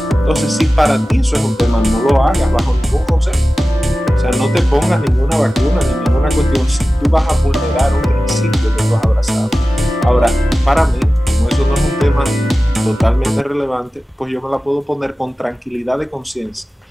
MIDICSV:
0, 0, Header, 1, 4, 480
1, 0, Start_track
1, 0, Key_signature, 0, "minor"
1, 0, Tempo, 495868
1, 106, Time_signature, 4, 2, 24, 8
1, 12977, End_track
2, 0, Start_track
2, 0, Title_t, "Grand piano"
2, 0, Program_c, 0, 0
2, 99, Note_on_c, 0, 55, 83
2, 104, Note_on_c, 0, 60, 78
2, 109, Note_on_c, 0, 62, 76
2, 115, Note_on_c, 0, 71, 93
2, 1515, Note_off_c, 0, 55, 0
2, 1518, Note_off_c, 0, 60, 0
2, 1520, Note_off_c, 0, 62, 0
2, 1523, Note_off_c, 0, 71, 0
2, 1542, Note_on_c, 0, 53, 89
2, 1545, Note_on_c, 0, 62, 83
2, 1547, Note_on_c, 0, 64, 79
2, 1550, Note_on_c, 0, 74, 97
2, 1997, Note_off_c, 0, 53, 0
2, 1998, Note_off_c, 0, 62, 0
2, 1999, Note_off_c, 0, 64, 0
2, 2000, Note_off_c, 0, 74, 0
2, 2021, Note_on_c, 0, 53, 79
2, 2026, Note_on_c, 0, 62, 80
2, 2032, Note_on_c, 0, 64, 80
2, 2036, Note_on_c, 0, 72, 95
2, 3436, Note_off_c, 0, 53, 0
2, 3439, Note_off_c, 0, 62, 0
2, 3441, Note_off_c, 0, 64, 0
2, 3443, Note_off_c, 0, 72, 0
2, 3464, Note_on_c, 0, 53, 89
2, 3467, Note_on_c, 0, 62, 78
2, 3468, Note_on_c, 0, 64, 80
2, 3471, Note_on_c, 0, 74, 98
2, 3917, Note_off_c, 0, 53, 0
2, 3919, Note_off_c, 0, 62, 0
2, 3920, Note_off_c, 0, 64, 0
2, 3921, Note_off_c, 0, 74, 0
2, 3937, Note_on_c, 0, 55, 85
2, 3943, Note_on_c, 0, 60, 81
2, 3947, Note_on_c, 0, 62, 78
2, 3953, Note_on_c, 0, 71, 99
2, 5354, Note_off_c, 0, 55, 0
2, 5357, Note_off_c, 0, 60, 0
2, 5359, Note_off_c, 0, 62, 0
2, 5362, Note_off_c, 0, 71, 0
2, 5383, Note_on_c, 0, 53, 88
2, 5385, Note_on_c, 0, 62, 80
2, 5386, Note_on_c, 0, 64, 85
2, 5390, Note_on_c, 0, 74, 93
2, 5837, Note_off_c, 0, 53, 0
2, 5838, Note_off_c, 0, 62, 0
2, 5839, Note_off_c, 0, 64, 0
2, 5841, Note_off_c, 0, 74, 0
2, 5858, Note_on_c, 0, 53, 88
2, 5862, Note_on_c, 0, 62, 76
2, 5867, Note_on_c, 0, 64, 81
2, 5872, Note_on_c, 0, 72, 91
2, 7274, Note_off_c, 0, 53, 0
2, 7276, Note_off_c, 0, 62, 0
2, 7279, Note_off_c, 0, 64, 0
2, 7282, Note_off_c, 0, 72, 0
2, 7301, Note_on_c, 0, 53, 89
2, 7305, Note_on_c, 0, 62, 84
2, 7306, Note_on_c, 0, 64, 81
2, 7309, Note_on_c, 0, 74, 92
2, 7756, Note_off_c, 0, 53, 0
2, 7758, Note_off_c, 0, 62, 0
2, 7759, Note_off_c, 0, 64, 0
2, 7760, Note_off_c, 0, 74, 0
2, 7773, Note_on_c, 0, 55, 86
2, 7779, Note_on_c, 0, 60, 82
2, 7782, Note_on_c, 0, 62, 76
2, 7790, Note_on_c, 0, 71, 94
2, 9192, Note_off_c, 0, 55, 0
2, 9195, Note_off_c, 0, 60, 0
2, 9197, Note_off_c, 0, 62, 0
2, 9200, Note_off_c, 0, 71, 0
2, 9220, Note_on_c, 0, 53, 88
2, 9222, Note_on_c, 0, 62, 80
2, 9223, Note_on_c, 0, 64, 83
2, 9227, Note_on_c, 0, 74, 99
2, 9675, Note_off_c, 0, 53, 0
2, 9676, Note_off_c, 0, 62, 0
2, 9677, Note_off_c, 0, 64, 0
2, 9679, Note_off_c, 0, 74, 0
2, 9692, Note_on_c, 0, 53, 83
2, 9697, Note_on_c, 0, 62, 78
2, 9702, Note_on_c, 0, 64, 77
2, 9708, Note_on_c, 0, 72, 94
2, 11111, Note_off_c, 0, 53, 0
2, 11114, Note_off_c, 0, 62, 0
2, 11116, Note_off_c, 0, 64, 0
2, 11119, Note_off_c, 0, 72, 0
2, 11140, Note_on_c, 0, 53, 94
2, 11143, Note_on_c, 0, 62, 81
2, 11146, Note_on_c, 0, 64, 82
2, 11148, Note_on_c, 0, 74, 100
2, 11596, Note_off_c, 0, 53, 0
2, 11597, Note_off_c, 0, 62, 0
2, 11598, Note_off_c, 0, 64, 0
2, 11600, Note_off_c, 0, 74, 0
2, 11618, Note_on_c, 0, 55, 81
2, 11622, Note_on_c, 0, 60, 76
2, 11629, Note_on_c, 0, 62, 74
2, 11634, Note_on_c, 0, 71, 97
2, 12977, Note_off_c, 0, 55, 0
2, 12977, Note_off_c, 0, 60, 0
2, 12977, Note_off_c, 0, 62, 0
2, 12977, Note_off_c, 0, 71, 0
2, 12977, End_track
3, 0, Start_track
3, 0, Title_t, "Analog synth bass"
3, 0, Program_c, 1, 38
3, 107, Note_on_c, 1, 33, 87
3, 289, Note_off_c, 1, 33, 0
3, 344, Note_on_c, 1, 45, 81
3, 587, Note_on_c, 1, 33, 91
3, 601, Note_off_c, 1, 45, 0
3, 769, Note_off_c, 1, 33, 0
3, 827, Note_on_c, 1, 45, 106
3, 1009, Note_off_c, 1, 45, 0
3, 1067, Note_on_c, 1, 33, 80
3, 1159, Note_off_c, 1, 33, 0
3, 1306, Note_on_c, 1, 45, 99
3, 1488, Note_off_c, 1, 45, 0
3, 1546, Note_on_c, 1, 33, 83
3, 1639, Note_off_c, 1, 33, 0
3, 1787, Note_on_c, 1, 26, 86
3, 1880, Note_off_c, 1, 26, 0
3, 2026, Note_on_c, 1, 38, 96
3, 2208, Note_off_c, 1, 38, 0
3, 2265, Note_on_c, 1, 26, 84
3, 2507, Note_on_c, 1, 38, 89
3, 2521, Note_off_c, 1, 26, 0
3, 2689, Note_off_c, 1, 38, 0
3, 2747, Note_on_c, 1, 26, 101
3, 2929, Note_off_c, 1, 26, 0
3, 2988, Note_on_c, 1, 38, 85
3, 3080, Note_off_c, 1, 38, 0
3, 3226, Note_on_c, 1, 26, 99
3, 3408, Note_off_c, 1, 26, 0
3, 3467, Note_on_c, 1, 38, 85
3, 3560, Note_off_c, 1, 38, 0
3, 3706, Note_on_c, 1, 26, 89
3, 3799, Note_off_c, 1, 26, 0
3, 3946, Note_on_c, 1, 33, 96
3, 4128, Note_off_c, 1, 33, 0
3, 4187, Note_on_c, 1, 45, 85
3, 4426, Note_on_c, 1, 33, 86
3, 4441, Note_off_c, 1, 45, 0
3, 4608, Note_off_c, 1, 33, 0
3, 4665, Note_on_c, 1, 45, 103
3, 4848, Note_off_c, 1, 45, 0
3, 4907, Note_on_c, 1, 33, 77
3, 4999, Note_off_c, 1, 33, 0
3, 5148, Note_on_c, 1, 45, 101
3, 5329, Note_off_c, 1, 45, 0
3, 5389, Note_on_c, 1, 33, 83
3, 5481, Note_off_c, 1, 33, 0
3, 5625, Note_on_c, 1, 26, 86
3, 5719, Note_off_c, 1, 26, 0
3, 5867, Note_on_c, 1, 38, 92
3, 6049, Note_off_c, 1, 38, 0
3, 6107, Note_on_c, 1, 26, 80
3, 6347, Note_on_c, 1, 38, 90
3, 6361, Note_off_c, 1, 26, 0
3, 6528, Note_off_c, 1, 38, 0
3, 6586, Note_on_c, 1, 26, 101
3, 6768, Note_off_c, 1, 26, 0
3, 6826, Note_on_c, 1, 38, 89
3, 7008, Note_off_c, 1, 38, 0
3, 7066, Note_on_c, 1, 26, 93
3, 7306, Note_on_c, 1, 38, 97
3, 7320, Note_off_c, 1, 26, 0
3, 7488, Note_off_c, 1, 38, 0
3, 7550, Note_on_c, 1, 26, 106
3, 7730, Note_off_c, 1, 26, 0
3, 7784, Note_on_c, 1, 33, 92
3, 7967, Note_off_c, 1, 33, 0
3, 8028, Note_on_c, 1, 45, 82
3, 8265, Note_on_c, 1, 33, 87
3, 8279, Note_off_c, 1, 45, 0
3, 8448, Note_off_c, 1, 33, 0
3, 8507, Note_on_c, 1, 45, 99
3, 8689, Note_off_c, 1, 45, 0
3, 8743, Note_on_c, 1, 33, 80
3, 8838, Note_off_c, 1, 33, 0
3, 8984, Note_on_c, 1, 45, 103
3, 9167, Note_off_c, 1, 45, 0
3, 9224, Note_on_c, 1, 33, 87
3, 9318, Note_off_c, 1, 33, 0
3, 9466, Note_on_c, 1, 26, 89
3, 9559, Note_off_c, 1, 26, 0
3, 9705, Note_on_c, 1, 38, 90
3, 9888, Note_off_c, 1, 38, 0
3, 9946, Note_on_c, 1, 26, 82
3, 10186, Note_on_c, 1, 38, 88
3, 10201, Note_off_c, 1, 26, 0
3, 10368, Note_off_c, 1, 38, 0
3, 10426, Note_on_c, 1, 26, 95
3, 10608, Note_off_c, 1, 26, 0
3, 10666, Note_on_c, 1, 38, 82
3, 10759, Note_off_c, 1, 38, 0
3, 10905, Note_on_c, 1, 26, 104
3, 11088, Note_off_c, 1, 26, 0
3, 11147, Note_on_c, 1, 38, 87
3, 11240, Note_off_c, 1, 38, 0
3, 11387, Note_on_c, 1, 26, 95
3, 11480, Note_off_c, 1, 26, 0
3, 11628, Note_on_c, 1, 33, 89
3, 11809, Note_off_c, 1, 33, 0
3, 11868, Note_on_c, 1, 45, 83
3, 12107, Note_on_c, 1, 33, 91
3, 12122, Note_off_c, 1, 45, 0
3, 12289, Note_off_c, 1, 33, 0
3, 12349, Note_on_c, 1, 45, 101
3, 12530, Note_off_c, 1, 45, 0
3, 12587, Note_on_c, 1, 33, 81
3, 12680, Note_off_c, 1, 33, 0
3, 12830, Note_on_c, 1, 45, 97
3, 12977, Note_off_c, 1, 45, 0
3, 12977, End_track
4, 0, Start_track
4, 0, Title_t, "Drums"
4, 106, Note_on_c, 9, 36, 111
4, 203, Note_off_c, 9, 36, 0
4, 345, Note_on_c, 9, 46, 106
4, 442, Note_off_c, 9, 46, 0
4, 584, Note_on_c, 9, 38, 107
4, 586, Note_on_c, 9, 36, 115
4, 681, Note_off_c, 9, 38, 0
4, 682, Note_off_c, 9, 36, 0
4, 827, Note_on_c, 9, 46, 106
4, 924, Note_off_c, 9, 46, 0
4, 1066, Note_on_c, 9, 36, 109
4, 1162, Note_off_c, 9, 36, 0
4, 1307, Note_on_c, 9, 46, 101
4, 1404, Note_off_c, 9, 46, 0
4, 1546, Note_on_c, 9, 36, 111
4, 1546, Note_on_c, 9, 38, 114
4, 1642, Note_off_c, 9, 38, 0
4, 1643, Note_off_c, 9, 36, 0
4, 1787, Note_on_c, 9, 46, 101
4, 1884, Note_off_c, 9, 46, 0
4, 2026, Note_on_c, 9, 36, 111
4, 2123, Note_off_c, 9, 36, 0
4, 2269, Note_on_c, 9, 46, 103
4, 2366, Note_off_c, 9, 46, 0
4, 2506, Note_on_c, 9, 38, 104
4, 2507, Note_on_c, 9, 36, 114
4, 2602, Note_off_c, 9, 38, 0
4, 2604, Note_off_c, 9, 36, 0
4, 2746, Note_on_c, 9, 36, 55
4, 2748, Note_on_c, 9, 46, 96
4, 2843, Note_off_c, 9, 36, 0
4, 2845, Note_off_c, 9, 46, 0
4, 2987, Note_on_c, 9, 36, 113
4, 3083, Note_off_c, 9, 36, 0
4, 3227, Note_on_c, 9, 46, 100
4, 3323, Note_off_c, 9, 46, 0
4, 3463, Note_on_c, 9, 38, 109
4, 3466, Note_on_c, 9, 36, 104
4, 3560, Note_off_c, 9, 38, 0
4, 3563, Note_off_c, 9, 36, 0
4, 3708, Note_on_c, 9, 46, 105
4, 3805, Note_off_c, 9, 46, 0
4, 3947, Note_on_c, 9, 36, 112
4, 4043, Note_off_c, 9, 36, 0
4, 4188, Note_on_c, 9, 46, 105
4, 4284, Note_off_c, 9, 46, 0
4, 4424, Note_on_c, 9, 38, 109
4, 4426, Note_on_c, 9, 36, 104
4, 4521, Note_off_c, 9, 38, 0
4, 4523, Note_off_c, 9, 36, 0
4, 4666, Note_on_c, 9, 46, 99
4, 4763, Note_off_c, 9, 46, 0
4, 4906, Note_on_c, 9, 36, 109
4, 5003, Note_off_c, 9, 36, 0
4, 5146, Note_on_c, 9, 46, 99
4, 5243, Note_off_c, 9, 46, 0
4, 5383, Note_on_c, 9, 38, 108
4, 5387, Note_on_c, 9, 36, 108
4, 5479, Note_off_c, 9, 38, 0
4, 5484, Note_off_c, 9, 36, 0
4, 5626, Note_on_c, 9, 46, 101
4, 5722, Note_off_c, 9, 46, 0
4, 5866, Note_on_c, 9, 36, 112
4, 5963, Note_off_c, 9, 36, 0
4, 6104, Note_on_c, 9, 46, 102
4, 6201, Note_off_c, 9, 46, 0
4, 6343, Note_on_c, 9, 38, 116
4, 6346, Note_on_c, 9, 36, 107
4, 6440, Note_off_c, 9, 38, 0
4, 6443, Note_off_c, 9, 36, 0
4, 6585, Note_on_c, 9, 46, 104
4, 6586, Note_on_c, 9, 36, 59
4, 6682, Note_off_c, 9, 36, 0
4, 6682, Note_off_c, 9, 46, 0
4, 6825, Note_on_c, 9, 36, 111
4, 6921, Note_off_c, 9, 36, 0
4, 6944, Note_on_c, 9, 38, 34
4, 7041, Note_off_c, 9, 38, 0
4, 7061, Note_on_c, 9, 46, 98
4, 7158, Note_off_c, 9, 46, 0
4, 7300, Note_on_c, 9, 38, 120
4, 7397, Note_off_c, 9, 38, 0
4, 7543, Note_on_c, 9, 46, 98
4, 7639, Note_off_c, 9, 46, 0
4, 7783, Note_on_c, 9, 36, 120
4, 7880, Note_off_c, 9, 36, 0
4, 8023, Note_on_c, 9, 46, 113
4, 8120, Note_off_c, 9, 46, 0
4, 8262, Note_on_c, 9, 38, 120
4, 8264, Note_on_c, 9, 36, 109
4, 8358, Note_off_c, 9, 38, 0
4, 8361, Note_off_c, 9, 36, 0
4, 8503, Note_on_c, 9, 46, 102
4, 8600, Note_off_c, 9, 46, 0
4, 8744, Note_on_c, 9, 36, 116
4, 8841, Note_off_c, 9, 36, 0
4, 8982, Note_on_c, 9, 46, 108
4, 9079, Note_off_c, 9, 46, 0
4, 9220, Note_on_c, 9, 38, 119
4, 9224, Note_on_c, 9, 36, 116
4, 9317, Note_off_c, 9, 38, 0
4, 9321, Note_off_c, 9, 36, 0
4, 9466, Note_on_c, 9, 46, 110
4, 9563, Note_off_c, 9, 46, 0
4, 9704, Note_on_c, 9, 36, 114
4, 9801, Note_off_c, 9, 36, 0
4, 9944, Note_on_c, 9, 46, 114
4, 10041, Note_off_c, 9, 46, 0
4, 10182, Note_on_c, 9, 38, 127
4, 10186, Note_on_c, 9, 36, 118
4, 10279, Note_off_c, 9, 38, 0
4, 10282, Note_off_c, 9, 36, 0
4, 10426, Note_on_c, 9, 36, 63
4, 10426, Note_on_c, 9, 46, 111
4, 10522, Note_off_c, 9, 36, 0
4, 10523, Note_off_c, 9, 46, 0
4, 10666, Note_on_c, 9, 36, 124
4, 10763, Note_off_c, 9, 36, 0
4, 10906, Note_on_c, 9, 46, 107
4, 11003, Note_off_c, 9, 46, 0
4, 11143, Note_on_c, 9, 38, 114
4, 11147, Note_on_c, 9, 36, 120
4, 11240, Note_off_c, 9, 38, 0
4, 11244, Note_off_c, 9, 36, 0
4, 11385, Note_on_c, 9, 46, 111
4, 11481, Note_off_c, 9, 46, 0
4, 11627, Note_on_c, 9, 36, 123
4, 11724, Note_off_c, 9, 36, 0
4, 11864, Note_on_c, 9, 46, 115
4, 11961, Note_off_c, 9, 46, 0
4, 12103, Note_on_c, 9, 38, 121
4, 12107, Note_on_c, 9, 36, 126
4, 12200, Note_off_c, 9, 38, 0
4, 12204, Note_off_c, 9, 36, 0
4, 12344, Note_on_c, 9, 46, 111
4, 12441, Note_off_c, 9, 46, 0
4, 12587, Note_on_c, 9, 36, 125
4, 12684, Note_off_c, 9, 36, 0
4, 12825, Note_on_c, 9, 46, 113
4, 12921, Note_off_c, 9, 46, 0
4, 12977, End_track
0, 0, End_of_file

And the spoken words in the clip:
Entonces, si para ti eso es un tema, no lo hagas bajo ningún concepto. O sea, no te pongas ninguna vacuna ni ninguna cuestión si tú vas a vulnerar un principio que tú has abrazado. Ahora, para mí, como eso no es un tema totalmente relevante, pues yo me la puedo poner con tranquilidad de conciencia.